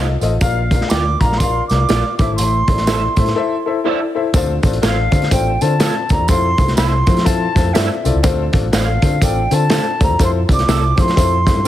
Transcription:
Already playing: C2 F4 A4 C5 D#5
0.21 A1 F4 A4 C5 D#5, closed hi-hat, tambourine
0.41 A#1 A#2 F4 A#4 D5 F5, kick, closed hi-hat, tambourine
0.71 F4 A#4 D5 F5, kick, closed hi-hat, tambourine
0.81 snare
0.89 D2 F4 A#4 D5 F5 G5 D6, snare, closed hi-hat, tambourine
1.20 A#1 F4 A#4 D5 F5 A#5, kick, closed hi-hat, tambourine
1.32 snare
1.38 F4 C6, kick, closed hi-hat, tambourine
1.42 A#4 D5 F5
1.68 C2 F4 A#4 D6, snare, closed hi-hat, tambourine
1.72 D5 F5
1.89 A#1 F4 A#4 D5 F5, snare, closed hi-hat, tambourine
2.18 A1 A2 E4 A4 C5 E5 D6, kick, closed hi-hat, tambourine
2.29 G#1
2.36 A1 C6, closed hi-hat, tambourine
2.68 A1 E4 A4 C5 D5, kick, closed hi-hat, tambourine
2.78 snare, closed hi-hat
2.87 E4 A4 C5 D5 E5, snare, closed hi-hat, tambourine
3.16 A2 E4 A4 C5 E5, kick, closed hi-hat, tambourine
3.26 snare, closed hi-hat
3.35 E4 A4 C5 E5
3.66 E4 A4 C5 E5
3.84 E4 A4 C5 D5 E5
4.15 E4 A4 C5 E5
4.34 D2 D3 C4 D4 F4 A4 C5, kick, closed hi-hat, tambourine
4.63 A1 C4 D4 F4 A4 C5, kick, closed hi-hat, tambourine
4.73 closed hi-hat
4.81 A1 C4 D4 F4 A4 C5 F5, snare, closed hi-hat, tambourine
4.86 F5
5.11 D3 C4 D4 F4 A4 C5, kick, closed hi-hat, tambourine
5.22 snare, closed hi-hat
5.31 A1 C4 D4 F4 A4 C5 G5, kick, closed hi-hat, tambourine
5.61 D3 C4 D4 F4 A4 C5 A5, closed hi-hat, tambourine
5.80 C4 D4 F4 A4 C5 F5, snare, closed hi-hat, tambourine
6.09 D2 C4 D4 F4 A4 D5 A#5, kick, closed hi-hat, tambourine
6.20 E2
6.28 F2 C4 E4 F4 A4 C5 C6, kick, closed hi-hat, tambourine
6.57 C2 C4 E4 F4 A4 C5, kick, closed hi-hat, tambourine
6.68 snare, closed hi-hat
6.76 C2 C4 E4 F4 A4 C5 E5 C6, snare, closed hi-hat, tambourine
7.06 F3 C4 E4 F4 A4 C5, kick, closed hi-hat, tambourine
7.17 snare, closed hi-hat
7.24 C4 E4 F4 A4 C5 A5, kick, closed hi-hat, tambourine
7.54 F2 C4 E4 F4 A4 C5, kick, snare, closed hi-hat, tambourine
7.73 G2 C4 E4 F4 A4 C5 D5 E5, snare, closed hi-hat, tambourine
8.04 C2 C4 E4 F4 A4 D5, closed hi-hat, tambourine
8.15 C#2
8.23 D2 D3 C4 D4 F4 A4 C5, kick, closed hi-hat, tambourine
8.52 A1 C4 D4 F4 A4 D5, kick, closed hi-hat, tambourine
8.72 A1 C4 D4 F4 A4 C5 F5, snare, closed hi-hat, tambourine
9.02 D3 C4 D4 F4 A4 C5, kick, closed hi-hat, tambourine
9.21 A1 C4 D4 F4 A4 D5 G5, kick, closed hi-hat, tambourine
9.50 D3 C4 D4 F4 A4 C5 A5, closed hi-hat, tambourine
9.70 C4 D4 F4 A4 C5 F5, snare, closed hi-hat, tambourine
10.00 D2 C4 D4 F4 A4 C5 A#5, kick, closed hi-hat, tambourine
10.09 E2
10.19 F2 C4 E4 F4 A4 C5, kick, closed hi-hat, tambourine
10.24 C6
10.48 C2 C4 E4 F4 A4 D5, kick, closed hi-hat, tambourine
10.54 D6
10.59 snare, closed hi-hat
10.67 C2 C4 E4 F4 A4 D5 E5, snare, closed hi-hat, tambourine
10.95 F3 C4 E4 F4 A4 C5, kick, closed hi-hat, tambourine
11.01 C6
11.08 snare, closed hi-hat
11.16 F2 C4 E4 F4 A4 C5, kick, closed hi-hat, tambourine
11.45 C4 E4 F4 A4 C5, kick, snare, closed hi-hat, tambourine
11.56 G2

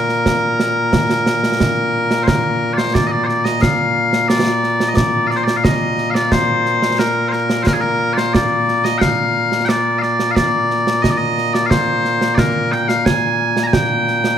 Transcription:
Already playing: A#2 A#3 A#4
0.09 snare
0.26 concert bass drum, snare
0.60 snare
0.93 concert bass drum, snare
1.10 snare
1.26 snare
1.44 snare
1.60 concert bass drum, snare
2.11 snare
2.23 C5
2.27 A#4, concert bass drum, snare
2.73 D5
2.78 C5, snare
2.95 D5, concert bass drum, snare
3.07 D#5
3.11 D5
3.24 C5 D5
3.29 snare
3.45 D#5, snare
3.61 F5, concert bass drum, snare
4.13 snare
4.28 D5, snare
4.63 snare
4.80 snare
4.88 D#5
4.95 D5, concert bass drum, snare
5.27 D5 F5
5.31 snare
5.37 C5
5.44 D5, snare
5.56 F5
5.64 D#5, concert bass drum, snare
5.98 snare
6.10 D5 F5
6.15 snare
6.32 C5, concert bass drum, snare
6.66 snare
6.82 snare
6.99 A#4, snare
7.28 A#4 C5
7.33 snare
7.50 snare
7.63 A#4 C5
7.67 concert bass drum, snare
7.73 G#4
7.81 A#4
8.13 D5
8.17 C5, snare
8.34 D5, concert bass drum, snare
8.68 snare
8.84 D#5, snare
8.98 F5 G5, concert bass drum, snare
9.52 snare
9.65 D5 G5, snare
9.99 D5 F5
10.03 snare
10.20 snare
10.31 F5
10.35 D5, concert bass drum, snare
10.71 snare
10.87 snare
11.02 D#5, concert bass drum, snare
11.10 D5
11.17 D#5
11.38 snare
11.53 D5, snare
11.66 F5
11.70 C5, concert bass drum, snare
12.05 snare
12.21 snare
12.35 A#4 D5, concert bass drum, snare
12.72 G5, snare
12.88 F5, snare
13.05 G#5, concert bass drum, snare
13.57 snare
13.63 G#5 A#5
13.73 G5, concert bass drum, snare
14.08 snare
14.24 snare

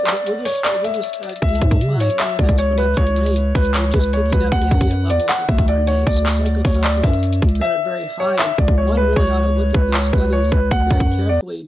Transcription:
Already playing: D5
0.07 clap, closed hi-hat
0.17 closed hi-hat
0.26 closed hi-hat
0.45 C#5, open hi-hat
0.55 closed hi-hat
0.64 D5, clap, closed hi-hat
0.75 closed hi-hat
0.84 E5, closed hi-hat
0.94 closed hi-hat
1.03 closed hi-hat
1.13 closed hi-hat
1.23 closed hi-hat
1.29 closed hi-hat
1.36 closed hi-hat
1.42 C#2 E5, kick, closed hi-hat
1.49 closed hi-hat
1.55 closed hi-hat
1.62 G#2, kick, closed hi-hat
1.71 kick, closed hi-hat
1.81 C#3, closed hi-hat
1.95 G#2
2.00 C#5, closed hi-hat
2.10 closed hi-hat
2.20 E5, clap, closed hi-hat
2.29 closed hi-hat
2.39 C#2 D5, kick, closed hi-hat
2.49 kick, closed hi-hat
2.58 C#5, closed hi-hat
2.78 B4, closed hi-hat
2.97 C#2 C#5, kick, closed hi-hat
3.07 closed hi-hat
3.16 closed hi-hat
3.26 closed hi-hat
3.36 closed hi-hat
3.55 C#2 B4, kick, open hi-hat
3.65 closed hi-hat
3.74 C#5, clap, closed hi-hat
3.84 closed hi-hat
3.94 C#2 B4, kick, closed hi-hat
4.04 closed hi-hat
4.13 C#5, closed hi-hat
4.23 D2
4.32 C#2 B4, kick, closed hi-hat
4.52 D2 F#5, kick, closed hi-hat
4.62 closed hi-hat
4.71 F#2, kick, closed hi-hat
4.81 kick, closed hi-hat
4.91 closed hi-hat
5.10 E2 D5, closed hi-hat
5.20 closed hi-hat
5.29 F#5, clap, closed hi-hat
5.39 closed hi-hat
5.49 D2 E5, kick, closed hi-hat
5.58 kick, closed hi-hat
5.68 D5, closed hi-hat
5.87 C#5, closed hi-hat
6.07 D2 D5, kick, closed hi-hat
6.16 closed hi-hat
6.26 clap, closed hi-hat
6.36 closed hi-hat
6.46 closed hi-hat
6.65 D2 C#5, kick, open hi-hat
6.74 closed hi-hat
6.84 D5, clap, closed hi-hat
6.94 closed hi-hat
7.04 F#2 E5, kick, closed hi-hat
7.13 closed hi-hat
7.23 closed hi-hat
7.33 closed hi-hat
7.42 C#2, kick, closed hi-hat
7.49 closed hi-hat
7.55 closed hi-hat
7.61 E5
8.20 C#5
8.39 E5, clap
8.58 C#2 D5, kick
8.68 C#2, kick
8.78 C#5
8.97 B4
9.16 C#2 C#5, kick
9.74 C#2 B4, kick
9.94 C#5, clap
10.13 C#2 B4, kick
10.33 C#5
10.42 D2
10.52 C#2 B4, kick
10.71 D2 F#5, kick
10.91 F#2, kick
11.00 kick
11.29 E2 D5

